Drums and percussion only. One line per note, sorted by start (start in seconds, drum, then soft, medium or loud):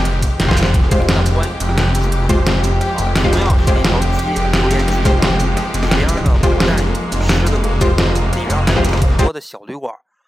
0.05 closed hi-hat medium
0.05 ride medium
0.05 shaker soft
0.22 kick medium
0.22 closed hi-hat loud
0.22 ride medium
0.22 shaker medium
0.40 snare medium
0.40 snare loud
0.40 closed hi-hat medium
0.40 ride medium
0.48 kick medium
0.48 snare medium
0.57 snare loud
0.57 open hi-hat medium
0.57 ride medium
0.57 shaker medium
0.63 snare loud
0.63 shaker soft
0.66 snare soft
0.74 kick loud
0.74 closed hi-hat medium
0.74 ride medium
0.83 snare medium
0.91 kick loud
0.91 closed hi-hat loud
0.91 ride medium
0.91 shaker medium
1.00 cross-stick soft
1.00 snare soft
1.09 snare loud
1.09 closed hi-hat medium
1.09 ride medium
1.17 snare soft
1.26 closed hi-hat loud
1.26 ride medium
1.26 shaker medium
1.35 snare soft
1.43 closed hi-hat medium
1.43 ride medium
1.43 shaker soft
1.60 closed hi-hat loud
1.60 ride medium
1.60 shaker medium
1.69 cross-stick soft
1.69 snare soft
1.78 snare loud
1.78 closed hi-hat medium
1.78 ride medium
1.95 closed hi-hat loud
1.95 ride medium
1.95 shaker medium
2.03 shaker soft
2.12 closed hi-hat medium
2.12 ride medium
2.29 kick loud
2.29 snare soft
2.29 closed hi-hat medium
2.29 ride medium
2.29 shaker medium
2.47 snare loud
2.47 closed hi-hat medium
2.47 ride medium
2.55 ride soft
2.64 open hi-hat medium
2.64 ride medium
2.64 shaker medium
2.81 cross-stick soft
2.81 closed hi-hat medium
2.81 ride medium
2.81 shaker soft
2.98 closed hi-hat medium
2.98 ride medium
2.98 shaker medium
3.07 cross-stick soft
3.16 snare loud
3.16 closed hi-hat medium
3.16 ride medium
3.24 kick medium
3.33 snare medium
3.33 closed hi-hat loud
3.33 ride medium
3.33 shaker medium
3.37 snare medium
3.37 ride medium
3.41 cross-stick soft
3.41 snare medium
3.41 ride medium
3.41 shaker soft
3.46 snare medium
3.46 ride medium
3.50 kick loud
3.50 closed hi-hat medium
3.50 ride medium
3.59 snare medium
3.67 kick loud
3.67 closed hi-hat medium
3.67 ride medium
3.67 shaker medium
3.76 cross-stick soft
3.76 snare soft
3.85 snare loud
3.85 closed hi-hat medium
3.85 ride medium
3.93 snare soft
4.02 closed hi-hat medium
4.02 ride medium
4.02 shaker medium
4.10 snare soft
4.19 closed hi-hat medium
4.19 ride medium
4.19 shaker soft
4.36 closed hi-hat medium
4.36 ride medium
4.36 shaker medium
4.45 cross-stick soft
4.45 snare soft
4.53 snare loud
4.53 closed hi-hat medium
4.53 ride medium
4.71 snare loud
4.71 closed hi-hat medium
4.71 ride medium
4.71 shaker medium
4.79 snare loud
4.79 ride medium
4.79 shaker soft
4.88 snare loud
4.88 closed hi-hat medium
4.88 ride medium
5.05 kick loud
5.05 snare soft
5.05 closed hi-hat medium
5.05 ride medium
5.05 shaker medium
5.22 snare loud
5.22 closed hi-hat medium
5.22 ride medium
5.31 ride soft
5.40 open hi-hat medium
5.40 ride medium
5.40 shaker medium
5.57 cross-stick soft
5.57 snare loud
5.57 closed hi-hat medium
5.57 ride medium
5.57 shaker soft
5.66 snare soft
5.74 closed hi-hat medium
5.74 ride medium
5.74 shaker medium
5.83 cross-stick soft
5.83 snare loud
5.83 ride medium
5.91 snare loud
5.91 closed hi-hat medium
6.00 kick medium
6.00 ride medium
6.09 closed hi-hat medium
6.09 ride medium
6.09 shaker medium
6.17 cross-stick soft
6.17 shaker soft
6.26 kick loud
6.26 closed hi-hat medium
6.26 ride medium
6.35 snare medium
6.43 kick loud
6.43 closed hi-hat medium
6.43 ride medium
6.43 shaker medium
6.52 cross-stick soft
6.52 snare soft
6.60 snare loud
6.60 closed hi-hat medium
6.60 ride medium
6.69 snare soft
6.78 closed hi-hat medium
6.78 ride medium
6.78 shaker medium
6.86 snare soft
6.95 closed hi-hat medium
6.95 ride medium
6.95 shaker soft
7.12 closed hi-hat medium
7.12 ride medium
7.12 shaker medium
7.21 cross-stick soft
7.21 snare soft
7.29 snare loud
7.29 closed hi-hat medium
7.29 ride medium
7.47 closed hi-hat medium
7.47 ride medium
7.47 shaker medium
7.55 shaker soft
7.64 closed hi-hat medium
7.64 ride medium
7.81 kick loud
7.81 snare soft
7.81 closed hi-hat medium
7.81 ride medium
7.81 shaker medium
7.98 snare loud
7.98 closed hi-hat medium
7.98 ride medium
8.07 ride soft
8.16 open hi-hat medium
8.16 ride medium
8.16 shaker medium
8.33 cross-stick soft
8.33 closed hi-hat medium
8.33 ride medium
8.33 shaker soft
8.50 closed hi-hat medium
8.50 ride medium
8.50 shaker medium
8.59 cross-stick soft
8.67 snare loud
8.67 closed hi-hat medium
8.67 ride medium
8.76 kick medium
8.85 snare medium
8.85 closed hi-hat loud
8.85 ride medium
8.85 shaker medium
8.89 snare medium
8.89 ride medium
8.93 cross-stick soft
8.93 snare medium
8.93 ride medium
8.93 shaker soft
8.97 snare medium
8.97 ride medium
9.02 kick loud
9.02 closed hi-hat medium
9.02 ride medium
9.10 snare medium
9.19 kick loud
9.19 closed hi-hat loud
9.19 ride medium
9.19 shaker medium